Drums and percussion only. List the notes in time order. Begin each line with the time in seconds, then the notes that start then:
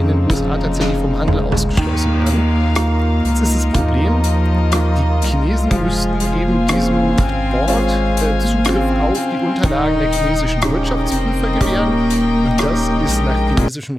0.30 kick, closed hi-hat
0.80 snare
1.28 mid tom
1.52 floor tom
1.77 kick, crash
2.26 closed hi-hat
2.75 cross-stick, closed hi-hat
3.25 closed hi-hat
3.74 kick, closed hi-hat
4.24 closed hi-hat
4.72 cross-stick, closed hi-hat
5.22 closed hi-hat
5.71 kick, closed hi-hat
6.20 closed hi-hat
6.68 cross-stick, closed hi-hat
7.18 kick, closed hi-hat
7.68 closed hi-hat
8.17 closed hi-hat
8.65 cross-stick, closed hi-hat
9.15 closed hi-hat
9.63 kick, closed hi-hat
10.13 closed hi-hat
10.62 cross-stick, closed hi-hat
11.11 closed hi-hat
11.61 kick, closed hi-hat
12.10 closed hi-hat
12.58 cross-stick, closed hi-hat
13.09 closed hi-hat
13.57 kick, closed hi-hat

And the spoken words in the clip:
in den USA tatsächlich vom Handel ausgeschlossen werden. Jetzt ist das Problem, die Chinesen müssten eben diesem Board äh, Zugriff auf die Unterlagen der chinesischen Wirtschaftsprüfer gewähren und das ist nach chinesischem